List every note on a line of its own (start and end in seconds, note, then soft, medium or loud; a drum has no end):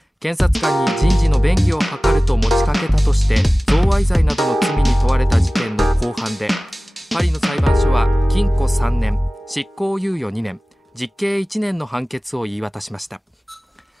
0.40 0.52 G1 loud
0.40 kick loud
0.40 closed hi-hat medium
0.55 snare medium
0.63 2.02 F4 medium
0.63 2.02 G4 medium
0.63 2.02 A#4 medium
0.63 open hi-hat loud
0.87 snare loud
0.87 closed hi-hat medium
1.02 1.54 G1 loud
1.10 snare medium
1.10 open hi-hat loud
1.25 closed hi-hat soft
1.34 closed hi-hat medium
1.57 1.69 G2 medium
1.57 kick medium
1.57 open hi-hat loud
1.72 closed hi-hat medium
1.80 snare loud
1.80 closed hi-hat medium
2.04 2.72 F1 medium
2.04 2.17 F4 medium
2.04 2.17 G4 medium
2.04 2.17 A#4 medium
2.04 open hi-hat loud
2.27 closed hi-hat medium
2.42 snare medium
2.51 2.64 F4 loud
2.51 2.64 G4 medium
2.51 2.64 A#4 loud
2.51 open hi-hat loud
2.74 snare loud
2.74 closed hi-hat medium
2.89 3.38 G1 loud
2.98 open hi-hat loud
3.13 closed hi-hat soft
3.21 open hi-hat medium
3.36 3.43 G2 medium
3.36 snare medium
3.45 3.57 F1 loud
3.45 kick loud
3.45 open hi-hat loud
3.60 closed hi-hat medium
3.68 3.88 G1 medium
3.68 snare loud
3.68 closed hi-hat medium
3.83 kick loud
3.92 4.11 F1 medium
3.92 open hi-hat loud
4.15 4.27 F1 loud
4.15 kick loud
4.15 closed hi-hat medium
4.30 snare medium
4.38 5.77 D#4 medium
4.38 5.77 G4 medium
4.38 5.77 G#4 medium
4.38 5.77 A#4 medium
4.38 open hi-hat loud
4.62 snare loud
4.62 closed hi-hat medium
4.77 5.29 F1 loud
4.85 snare medium
4.85 open hi-hat loud
5.00 closed hi-hat soft
5.09 closed hi-hat medium
5.32 5.44 F2 medium
5.32 kick loud
5.32 open hi-hat loud
5.47 closed hi-hat medium
5.55 snare loud
5.55 closed hi-hat medium
5.79 5.99 D#1 medium
5.79 5.92 D#4 medium
5.79 5.92 G4 medium
5.79 5.92 G#4 medium
5.79 5.92 A#4 medium
5.79 open hi-hat loud
6.02 closed hi-hat medium
6.17 snare medium
6.26 open hi-hat medium
6.49 snare loud
6.49 closed hi-hat medium
6.73 open hi-hat loud
6.88 closed hi-hat soft
6.96 open hi-hat medium
7.11 snare medium
7.20 kick loud
7.20 open hi-hat medium
7.35 closed hi-hat medium
7.43 snare loud
7.43 closed hi-hat medium
7.58 kick loud
7.66 9.27 F1 loud
7.66 11.91 D#4 medium
7.66 11.91 G4 medium
7.66 11.91 G#4 medium
7.66 11.91 A#4 medium
7.66 kick loud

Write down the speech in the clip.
検察官に人事の便宜を図ると持ちかけたとして贈賄罪などの罪に問われた事件の公判で パリの裁判所は禁錮3年執行猶予2年 実刑1年の判決を言い渡しました。